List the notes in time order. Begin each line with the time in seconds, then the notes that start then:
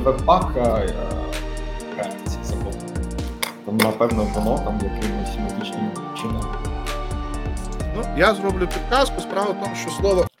Already playing: D1 D3 F#3 A3 D4 F#4 A4 D5 A5
0.19 D1 F#3, kick, closed hi-hat
0.41 D#1 D#3 G4 A#4 D#5 A#5, kick, closed hi-hat
0.65 D#1 G3, kick, closed hi-hat
0.76 kick
0.88 A#3, closed hi-hat
1.10 D#1 D#4, kick, closed hi-hat
1.34 D#5, clap, closed hi-hat
1.57 D#4, closed hi-hat
1.80 A#3, closed hi-hat
1.92 cross-stick
2.03 G3, closed hi-hat
2.11 closed hi-hat
2.19 closed hi-hat
2.26 A#1 A#2 F4 A#4 D5, kick, closed hi-hat
2.49 A#1 D3, kick, open hi-hat
2.61 kick
2.72 F3, closed hi-hat
2.80 closed hi-hat
2.88 closed hi-hat
2.95 A#1 A#3, kick, cross-stick, closed hi-hat
3.03 closed hi-hat
3.11 closed hi-hat
3.18 kick, snare
4.11 G1 G2 F4 A#4 D5 G5, kick, closed hi-hat, crash
4.34 F3 F5, closed hi-hat
4.57 G3 G5, closed hi-hat
4.80 G1 A#3 A5, kick, closed hi-hat
5.03 D4 G5, clap, closed hi-hat
5.26 A#3, closed hi-hat
5.38 F5
5.49 G3, closed hi-hat
5.61 cross-stick
5.72 F3 A#5, closed hi-hat
5.95 D3 D4 F#4 A4 F#5 D6, closed hi-hat
6.18 F#3 C6, closed hi-hat
6.30 D1, kick
6.42 A3 D6, closed hi-hat
6.53 cross-stick
6.65 D1 D4 D#6, kick, cross-stick, closed hi-hat
6.88 D5 D6, clap, closed hi-hat
7.11 D1 D4, kick, closed hi-hat
7.23 A#5
7.34 D1 A3 A5, closed hi-hat
7.46 D1, kick
7.57 F#3, closed hi-hat, open hi-hat
7.65 closed hi-hat
7.72 closed hi-hat
7.80 D#1 D#3 D#4 G4 A#4 D#5 G5, kick, closed hi-hat
8.03 G3 F5, closed hi-hat
8.15 A#1
8.26 A#3 G5, closed hi-hat
8.49 D#1 D#4 A5, kick, closed hi-hat
8.72 D#5 G5, clap, closed hi-hat
8.95 D#4, closed hi-hat
9.07 F5
9.18 A#3, closed hi-hat
9.30 cross-stick
9.42 G3 G5, closed hi-hat
9.64 A#2 D4 F4 F5 A#5, closed hi-hat
9.88 D3 C6, closed hi-hat
9.99 A#1, kick
10.10 F3 D6, closed hi-hat
10.19 A#2, cross-stick, closed hi-hat